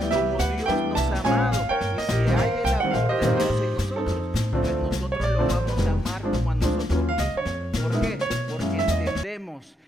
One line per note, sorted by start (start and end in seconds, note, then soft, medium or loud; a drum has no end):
0.00 0.10 D2 medium
0.00 0.38 E3 medium
0.00 0.38 G3 medium
0.00 0.38 B3 medium
0.00 0.39 E4 medium
0.00 0.13 G5 loud
0.00 snare soft
0.11 0.38 C2 medium
0.11 0.64 G4 medium
0.11 0.40 B4 medium
0.11 0.40 E5 loud
0.11 brush sweep medium
0.11 snare soft
0.39 0.67 D2 medium
0.39 0.67 B4 medium
0.39 0.66 F#5 medium
0.39 snare medium
0.39 hi-hat pedal medium
0.57 snare soft
0.66 0.95 E2 medium
0.66 1.10 E3 medium
0.66 1.10 G3 medium
0.66 1.11 B3 medium
0.66 1.21 B4 medium
0.66 0.95 E5 medium
0.66 0.93 G5 loud
0.66 brush sweep soft
0.66 snare soft
0.70 1.11 D4 medium
0.95 1.23 C2 loud
0.95 1.23 E5 medium
0.95 1.22 A5 loud
0.95 snare medium
0.95 hi-hat pedal medium
1.15 snare soft
1.24 1.52 A#1 medium
1.24 1.40 F3 medium
1.24 1.40 G#3 medium
1.24 1.40 C4 medium
1.24 1.41 C#4 medium
1.24 1.69 C#5 medium
1.24 1.50 F5 medium
1.24 1.54 G#5 loud
1.24 brush sweep soft
1.24 snare soft
1.52 1.69 G#1 medium
1.52 1.69 F5 loud
1.52 snare medium
1.52 hi-hat pedal medium
1.69 2.09 A#4 medium
1.69 2.23 C#5 medium
1.69 1.99 G5 loud
1.69 muted upright bass stroke soft
1.81 1.97 G1 medium
1.81 brush sweep soft
1.81 snare soft
1.98 2.07 D#5 medium
1.98 muted upright bass stroke soft
1.98 snare soft
2.09 2.36 A#1 loud
2.09 2.37 G4 medium
2.09 2.36 A#4 medium
2.09 2.35 D#5 medium
2.09 snare medium
2.09 hi-hat pedal medium
2.26 2.36 D#3 medium
2.26 2.37 G3 medium
2.26 2.37 A#3 medium
2.26 2.38 C4 medium
2.26 snare soft
2.36 2.53 G#1 medium
2.36 2.91 A#4 medium
2.36 2.91 C5 medium
2.36 2.63 F5 loud
2.36 brush sweep soft
2.36 snare soft
2.54 muted upright bass stroke soft
2.64 2.81 C2 medium
2.64 2.81 G5 loud
2.64 snare medium
2.64 hi-hat pedal medium
2.80 2.93 D#3 medium
2.80 2.93 G3 medium
2.80 2.93 A#3 medium
2.80 2.92 F#5 loud
2.85 2.94 C4 medium
2.91 3.10 A#1 medium
2.91 3.47 A#4 medium
2.91 3.09 C5 medium
2.91 3.10 F5 medium
2.91 brush sweep soft
2.91 snare soft
3.09 3.37 G4 medium
3.09 3.35 C5 medium
3.09 3.40 D#5 loud
3.09 muted upright bass stroke soft
3.21 3.31 A#2 medium
3.21 3.38 D#3 medium
3.21 3.38 G3 medium
3.21 3.39 A#3 medium
3.21 3.39 C4 medium
3.21 snare medium
3.21 hi-hat pedal medium
3.31 3.40 G#2 medium
3.37 3.49 G2 medium
3.37 3.92 D#4 medium
3.37 3.92 G4 medium
3.37 3.75 C5 medium
3.37 snare medium
3.37 ride medium
3.49 3.78 A2 medium
3.49 brush sweep medium
3.78 4.06 G2 medium
3.78 snare medium
3.78 hi-hat pedal medium
3.96 4.49 C4 medium
3.96 4.50 D#4 medium
3.96 4.49 A4 medium
4.06 4.33 F2 medium
4.06 brush sweep soft
4.06 snare soft
4.34 4.62 A2 medium
4.34 snare medium
4.34 hi-hat pedal medium
4.53 4.90 D3 medium
4.53 4.90 F3 medium
4.53 4.91 A3 medium
4.53 4.91 C4 medium
4.53 kick medium
4.63 4.90 D2 medium
4.63 brush sweep soft
4.63 snare soft
4.81 kick soft
4.91 5.19 C2 medium
4.91 snare medium
4.91 hi-hat pedal medium
5.12 5.21 C#5 medium
5.20 5.48 A#1 medium
5.20 5.49 D5 medium
5.20 brush sweep soft
5.20 snare soft
5.39 5.48 D3 medium
5.39 5.48 F3 medium
5.39 5.49 A3 medium
5.39 5.49 C4 medium
5.49 5.76 A1 medium
5.49 5.67 C5 medium
5.49 snare medium
5.49 hi-hat pedal medium
5.67 5.94 B4 medium
5.67 snare soft
5.77 6.04 F1 medium
5.77 5.93 D#3 soft
5.77 5.93 G3 soft
5.77 5.93 G#3 soft
5.77 5.94 B3 medium
5.77 brush sweep medium
5.77 snare soft
6.05 6.32 G#1 medium
6.05 snare medium
6.05 hi-hat pedal medium
6.23 6.33 F3 medium
6.23 6.33 G#3 medium
6.23 6.33 C4 medium
6.23 6.34 D4 medium
6.33 6.60 A#1 medium
6.33 brush sweep soft
6.33 snare soft
6.60 6.89 D2 medium
6.60 6.78 F3 medium
6.60 6.78 G#3 medium
6.60 6.78 C4 medium
6.60 6.78 D4 medium
6.60 snare medium
6.60 hi-hat pedal medium
6.79 snare soft
6.89 7.17 D#2 medium
6.89 7.06 F#3 medium
6.89 7.06 A#3 medium
6.89 7.06 C#4 medium
6.89 7.07 F4 medium
6.89 brush sweep medium
6.89 snare soft
7.09 7.19 F5 loud
7.18 7.34 C#2 medium
7.18 7.36 D#5 medium
7.18 snare medium
7.18 hi-hat pedal medium
7.35 7.73 C#5 medium
7.35 muted upright bass stroke soft
7.45 7.73 F2 medium
7.45 brush sweep soft
7.45 snare soft
7.73 8.01 A#2 medium
7.73 snare medium
7.73 hi-hat pedal medium
7.78 8.19 A#4 medium
7.91 8.02 G#3 medium
7.91 8.03 B3 medium
7.91 8.03 D#4 medium
7.91 8.04 E4 medium
7.91 snare soft
8.02 8.30 C#3 medium
8.02 brush sweep soft
8.02 snare soft
8.19 8.58 C#5 medium
8.19 snare soft
8.30 8.58 B2 medium
8.30 snare medium
8.30 hi-hat pedal medium
8.48 snare soft
8.59 8.87 F#2 medium
8.59 9.02 G#3 soft
8.59 9.03 A#3 soft
8.59 9.03 C#4 soft
8.59 9.03 E4 medium
8.59 brush sweep soft
8.59 snare soft
8.69 snare soft
8.79 8.89 E5 loud
8.79 snare soft
8.88 9.15 E2 medium
8.88 9.06 D#5 medium
8.88 snare medium
8.88 hi-hat pedal medium
9.05 9.23 C#5 medium
9.05 snare soft
9.15 9.23 D#2 medium
9.15 brush sweep soft
9.15 snare soft